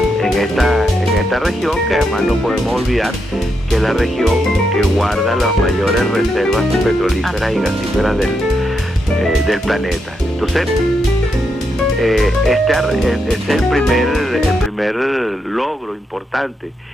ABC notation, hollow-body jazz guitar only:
X:1
M:4/4
L:1/8
Q:"Swing" 1/4=212
K:F
V:1 name="Hollow-body jazz guitar"
A _G =G2 A2 ^F B- | B z3 B A G F | E C z6 | z4 z E A c |
B G z2 _d c B _A | A B G F _G =G _E _G | F2 z6 | z2 G A3 z2 |
d e3 z4 | z3 A F2 G A | B3 _d B2 c d | _e3 z4 z |
_G _A B =B c _E G A |]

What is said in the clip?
en, esta, en esta región, que además no podemos olvidar que es la región que guarda las mayores reservas petrolíferas y gasíferas del, eh, del planeta. Entonces, eh, este es el primer, el primer logro importante.